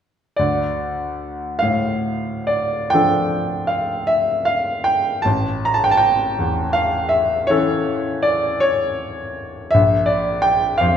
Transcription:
0.36 5.21 D2 soft
0.36 1.60 D5 medium
1.59 3.64 A2 soft
1.59 2.49 F5 medium
2.47 2.91 D5 medium
2.90 5.21 F3 soft
2.90 5.22 D4 soft
2.90 3.71 G5 medium
2.94 5.22 A4 soft
3.67 4.08 F5 soft
4.07 4.47 E5 medium
4.45 4.85 F5 medium
4.84 5.24 G5 medium
5.22 9.69 A1 soft
5.22 5.64 A5 medium
5.65 5.74 A#5 medium
5.74 5.83 A5 medium
5.84 5.92 G5 medium
5.91 6.00 A5 medium
5.97 6.73 G5 medium
6.39 8.19 E2 soft
6.73 7.11 F5 medium
7.09 7.48 E5 medium
7.47 9.69 E3 soft
7.47 9.70 C#4 soft
7.47 9.70 A4 soft
7.47 8.25 C#5 medium
8.22 8.61 D5 medium
8.60 9.72 C#5 medium
9.71 10.96 A#1 soft
9.71 10.08 E5 medium
10.06 10.43 D5 medium
10.42 10.79 G5 medium
10.78 10.96 F2 soft
10.78 10.96 F5 medium

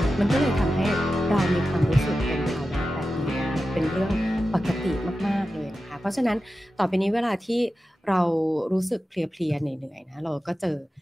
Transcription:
0.02 0.27 E1 medium
0.02 0.25 E2 medium
0.02 kick medium
0.02 crash medium
0.29 0.80 F#1 loud
0.29 0.84 F#2 loud
0.29 snare loud
0.29 crash loud
0.57 kick medium
0.57 crash medium
0.83 1.34 E1 loud
0.83 1.38 E2 loud
0.83 crash medium
1.12 crash medium
1.36 1.88 F#1 loud
1.36 1.92 F#2 loud
1.36 snare loud
1.36 crash medium
1.65 crash medium
1.92 2.18 D2 medium
1.92 2.19 D3 loud
1.92 kick loud
1.92 crash medium
2.20 2.45 B1 loud
2.20 2.47 B2 loud
2.20 kick medium
2.20 snare soft
2.20 crash medium
2.46 2.72 E1 medium
2.46 2.69 E2 medium
2.46 snare loud
2.46 crash medium
2.73 3.25 E1 loud
2.73 3.27 E2 loud
2.73 kick medium
2.73 crash medium
3.02 crash medium
3.27 3.79 C2 loud
3.27 3.82 C3 loud
3.27 crash medium
3.56 snare loud
3.56 crash medium
3.83 4.09 E1 loud
3.83 4.10 E2 loud
3.83 crash medium
4.10 4.36 A1 medium
4.10 4.37 A2 loud
4.10 kick loud
4.10 crash medium
4.37 4.63 A1 medium
4.37 4.60 A2 medium
4.37 kick medium
4.37 crash medium
4.65 5.16 B1 loud
4.65 5.19 B2 loud
4.65 snare loud
4.65 clap loud
4.65 crash loud
4.92 kick medium
4.92 crash medium
5.20 5.71 A1 loud
5.20 5.74 A2 loud
5.20 crash medium
5.47 crash medium
5.74 6.25 B1 loud
5.74 6.26 B2 loud
5.74 snare loud
5.74 clap loud
5.74 crash medium
6.03 crash medium
6.28 6.81 B1 medium
6.28 6.82 B2 loud
6.28 kick loud
6.28 crash medium
6.56 kick medium
6.56 snare soft
6.56 clap medium
6.56 crash medium
6.83 7.09 C2 loud
6.83 7.10 C3 loud
6.83 snare loud
6.83 clap loud
6.83 crash medium
7.10 7.37 G1 medium
7.10 7.38 G2 loud
7.10 kick medium
7.10 crash medium
7.38 7.89 D2 loud
7.38 7.93 D3 loud
7.38 crash medium
7.67 crash medium
7.92 8.44 B1 loud
7.92 8.47 B2 loud
7.92 snare medium
7.92 clap loud
8.22 snare loud
8.35 snare medium

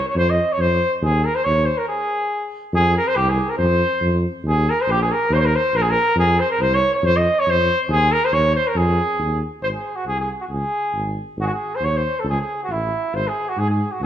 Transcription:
0.09 0.16 C#5 medium
0.15 0.39 F2 loud
0.15 0.31 C5 loud
0.30 0.54 D#5 medium
0.52 0.62 C#5 medium
0.58 0.82 F2 medium
0.58 0.93 C5 loud
1.02 1.25 D#2 medium
1.02 1.26 G#4 medium
1.25 1.37 A#4 medium
1.35 1.46 C5 medium
1.44 1.69 D#2 medium
1.44 1.67 C#5 loud
1.65 1.79 C5 medium
1.78 1.87 A#4 medium
1.88 2.48 G#4 medium
2.73 2.97 F2 loud
2.73 2.94 G#4 loud
2.97 3.09 A#4 medium
3.07 3.17 C5 loud
3.16 3.40 C2 medium
3.16 3.31 G4 loud
3.29 3.51 G#4 medium
3.49 3.57 A#4 medium
3.58 3.82 F2 loud
3.58 4.19 C5 medium
4.01 4.25 F2 loud
4.44 4.68 D#2 loud
4.48 4.71 G#4 medium
4.70 4.83 A#4 medium
4.81 4.92 C5 medium
4.87 5.11 A#1 medium
4.87 5.01 G4 medium
5.02 5.13 G#4 medium
5.12 5.35 A#4 medium
5.30 5.54 D#2 loud
5.30 5.37 C5 loud
5.35 5.47 C5 medium
5.35 5.40 C#5 medium
5.45 5.57 A#4 medium
5.55 5.78 C5 medium
5.73 5.97 A#1 medium
5.73 5.83 A#4 loud
5.82 5.92 G#4 medium
5.90 6.18 A#4 loud
6.15 6.39 F2 loud
6.15 6.41 G#4 loud
6.40 6.50 C5 medium
6.51 6.63 A#4 medium
6.59 6.83 C2 medium
6.59 6.76 C5 loud
6.74 6.94 C#5 loud
6.95 7.06 C#5 medium
7.02 7.26 F2 loud
7.02 7.18 C5 loud
7.17 7.41 D#5 medium
7.39 7.51 C#5 loud
7.46 7.70 F2 medium
7.46 7.81 C5 loud
7.89 8.13 D#2 loud
7.89 8.13 G#4 loud
8.12 8.26 A#4 medium
8.25 8.34 C5 loud
8.32 8.56 D#2 medium
8.32 8.54 C#5 loud
8.55 8.69 C5 medium
8.67 8.79 A#4 medium
8.75 8.99 F2 loud
8.75 9.42 G#4 medium
9.18 9.43 D#2 medium
9.62 9.74 G#1 medium
9.62 9.68 C5 medium
9.75 9.97 G#4 medium
9.96 10.06 F#4 medium
10.06 10.30 C2 medium
10.06 10.18 G#4 medium
10.20 10.29 G#4 medium
10.40 10.45 F#4 medium
10.49 10.61 C#2 medium
10.49 11.13 G#4 medium
10.93 11.18 G#1 medium
11.37 11.49 G#1 medium
11.37 11.43 F#4 medium
11.42 11.48 G#4 medium
11.46 11.51 F#4 medium
11.53 11.77 G#4 medium
11.76 11.86 C5 medium
11.80 12.05 D#2 medium
11.80 11.98 C#5 medium
11.97 12.21 C5 medium
12.20 12.28 A4 medium
12.24 12.37 C#2 medium
12.29 12.39 G#4 medium
12.40 12.59 G#4 medium
12.64 12.73 F#4 medium
12.68 12.92 A1 medium
12.68 13.17 E4 medium
13.13 13.25 G#1 medium
13.13 13.29 C5 medium
13.28 13.50 G#4 medium
13.49 13.61 F#4 medium
13.57 13.81 G#2 medium
13.57 13.69 G#4 medium
13.70 13.93 G#4 medium
13.92 14.01 F#4 medium
14.01 14.06 C#2 medium

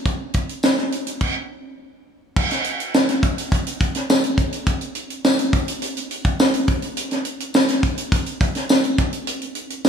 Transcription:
0.06 kick loud
0.06 closed hi-hat medium
0.34 kick medium
0.34 closed hi-hat medium
0.49 closed hi-hat soft
0.63 snare loud
0.63 tambourine medium
0.78 snare soft
0.78 closed hi-hat soft
0.92 closed hi-hat medium
1.07 closed hi-hat medium
1.21 kick medium
1.21 crash medium
2.36 kick loud
2.36 crash medium
2.51 snare soft
2.51 closed hi-hat soft
2.64 closed hi-hat medium
2.80 closed hi-hat medium
2.94 snare loud
2.94 tambourine medium
3.09 snare soft
3.09 closed hi-hat soft
3.23 kick loud
3.23 closed hi-hat medium
3.38 closed hi-hat medium
3.52 kick medium
3.52 closed hi-hat medium
3.67 closed hi-hat medium
3.81 kick medium
3.81 closed hi-hat medium
3.95 snare soft
3.95 closed hi-hat medium
4.10 snare loud
4.10 tambourine loud
4.24 closed hi-hat medium
4.38 kick medium
4.38 closed hi-hat medium
4.53 closed hi-hat medium
4.67 kick medium
4.67 closed hi-hat medium
4.81 closed hi-hat medium
4.95 closed hi-hat medium
5.10 closed hi-hat medium
5.25 snare loud
5.25 tambourine medium
5.39 closed hi-hat medium
5.53 kick medium
5.53 closed hi-hat medium
5.68 closed hi-hat medium
5.82 closed hi-hat medium
5.97 closed hi-hat medium
6.11 closed hi-hat medium
6.25 kick medium
6.25 closed hi-hat soft
6.40 snare loud
6.40 tambourine medium
6.54 closed hi-hat medium
6.68 kick loud
6.68 closed hi-hat medium
6.82 closed hi-hat soft
6.97 closed hi-hat medium
7.11 snare soft
7.11 closed hi-hat soft
7.25 closed hi-hat medium
7.40 closed hi-hat medium
7.54 snare loud
7.54 tambourine medium
7.69 snare soft
7.69 closed hi-hat soft
7.83 kick loud
7.83 closed hi-hat medium
7.98 closed hi-hat medium
8.12 kick loud
8.12 closed hi-hat medium
8.26 closed hi-hat medium
8.41 kick medium
8.41 closed hi-hat medium
8.55 snare soft
8.55 closed hi-hat medium
8.69 snare loud
8.69 tambourine medium
8.84 closed hi-hat soft
8.98 kick medium
8.98 closed hi-hat medium
9.13 closed hi-hat soft
9.27 closed hi-hat medium
9.42 closed hi-hat soft
9.55 closed hi-hat medium
9.70 closed hi-hat medium
9.85 snare loud
9.85 tambourine medium

